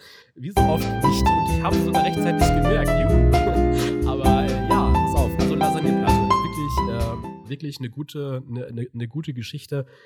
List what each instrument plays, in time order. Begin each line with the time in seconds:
0.56 upright bass A1, nylon-string guitar A2 G3 C4 E4, grand piano G5, kick, closed hi-hat, shaker
0.79 cross-stick, closed hi-hat, shaker
1.01 nylon-string guitar G3 C4 E4, grand piano B5, closed hi-hat, shaker
1.25 upright bass E2, grand piano A5, closed hi-hat, shaker
1.48 upright bass E2, nylon-string guitar E3, kick, closed hi-hat, shaker
1.70 upright bass E2, nylon-string guitar G3 C4 E4, cross-stick, closed hi-hat, shaker
1.93 grand piano G5, closed hi-hat, shaker
2.16 nylon-string guitar G#3 D4, closed hi-hat, shaker
2.39 upright bass E1, nylon-string guitar E3, grand piano F5, kick, cross-stick, closed hi-hat, shaker
2.62 grand piano D5, closed hi-hat, shaker
2.85 grand piano E5, closed hi-hat, shaker
3.09 upright bass B1, nylon-string guitar G#3 D4 F4, kick, closed hi-hat, shaker
3.32 nylon-string guitar B2, grand piano F5, kick, cross-stick, closed hi-hat, shaker
3.54 upright bass B1, nylon-string guitar G#3 D4 F4, closed hi-hat, shaker
3.78 cross-stick, closed hi-hat, shaker
4.02 kick, closed hi-hat, shaker
4.23 upright bass A1, nylon-string guitar A2 G3 C4 E4, grand piano G5, kick, closed hi-hat, shaker
4.48 cross-stick, closed hi-hat, shaker
4.69 nylon-string guitar G3 C4 E4, grand piano B5, closed hi-hat, shaker
4.93 upright bass E2, grand piano A5, closed hi-hat, shaker
5.16 upright bass E2, nylon-string guitar E3, kick, closed hi-hat, shaker
5.38 upright bass E2, nylon-string guitar G3 C4 E4, cross-stick, closed hi-hat, shaker
5.61 grand piano G5, closed hi-hat, shaker
5.84 nylon-string guitar G3 C4 E4, closed hi-hat, shaker
6.06 upright bass A1, nylon-string guitar A2 G3 C4 E4, grand piano A5, kick, cross-stick, closed hi-hat, shaker
6.30 grand piano C6, closed hi-hat, shaker
6.54 closed hi-hat, shaker
6.77 upright bass E2, nylon-string guitar G3 C4 E4, grand piano B5, kick, closed hi-hat, shaker
7.00 upright bass E2, nylon-string guitar E3, kick, cross-stick, closed hi-hat, shaker
7.22 upright bass E2, nylon-string guitar G3 C4 E4, grand piano A5, closed hi-hat, shaker
7.46 cross-stick, closed hi-hat, shaker
7.69 kick, closed hi-hat, shaker